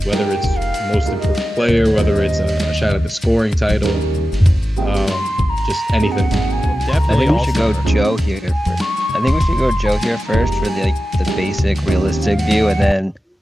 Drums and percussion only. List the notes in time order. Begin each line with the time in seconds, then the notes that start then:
0.00 ride, maracas
0.13 snare, hi-hat pedal, ride, high conga, maracas
0.31 maracas
0.43 kick, high conga, low conga, maracas
0.62 ride, maracas
0.74 ride, maracas
0.93 kick, maracas
1.06 maracas
1.22 kick, ride, high conga, maracas
1.35 snare, hi-hat pedal, ride, maracas
1.56 maracas
1.69 kick, low conga, maracas
1.85 snare, ride, maracas
1.98 kick, ride, maracas
2.16 maracas
2.29 maracas
2.47 ride, maracas
2.59 snare, hi-hat pedal, ride, high conga, maracas
2.77 maracas
2.90 kick, high conga, low conga, maracas
3.07 ride, maracas
3.21 kick, ride, maracas
3.39 maracas
3.52 kick, maracas
3.69 ride, high conga, maracas
3.83 snare, hi-hat pedal, ride, maracas
4.01 maracas
4.14 low conga, maracas
4.32 snare, ride, maracas
4.46 kick, ride, maracas
4.63 maracas
4.77 maracas
4.94 ride, maracas
5.07 snare, hi-hat pedal, ride, high conga, maracas
5.26 maracas
5.38 kick, high conga, low conga, maracas
5.56 ride, maracas
5.70 ride, maracas
5.88 kick, maracas
6.00 maracas
6.18 kick, ride, high conga, maracas
6.31 snare, hi-hat pedal, ride, maracas
6.50 maracas
6.63 kick, low conga, maracas
6.80 snare, ride, maracas
6.93 kick, ride, maracas
7.13 high conga, maracas
7.26 maracas
7.44 ride, maracas
7.55 snare, hi-hat pedal, ride, high conga, low conga, maracas
7.74 maracas
7.87 kick, high conga, low conga, maracas
8.05 ride, maracas
8.18 kick, ride, maracas
8.36 maracas
8.48 kick, maracas
8.65 ride, high conga, maracas
8.77 snare, hi-hat pedal, ride, maracas
8.97 snare, maracas
9.09 low conga, maracas
9.27 kick, snare, ride, high conga, maracas
9.41 kick, ride, maracas
9.58 maracas
9.71 maracas
9.89 ride, maracas
10.01 snare, hi-hat pedal, ride, high conga, maracas
10.20 maracas
10.33 kick, high conga, low conga, maracas
10.52 ride, maracas
10.65 ride, maracas
10.82 kick, maracas
10.95 maracas
11.12 kick, ride, high conga, maracas
11.25 snare, hi-hat pedal, ride, maracas
11.45 maracas
11.58 kick, low conga, maracas
11.75 snare, ride, maracas
11.88 kick, ride, maracas
12.08 maracas
12.21 maracas
12.39 ride, maracas
12.51 snare, hi-hat pedal, ride, high conga, maracas
12.70 maracas
12.82 kick, high conga, low conga, maracas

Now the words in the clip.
Whether it's most improved player, whether it's a, a shot at the scoring title, um, just anything. Well, definitely. I think we should go Joe here for. I think we should go Joe here first for the like the basic realistic view, and then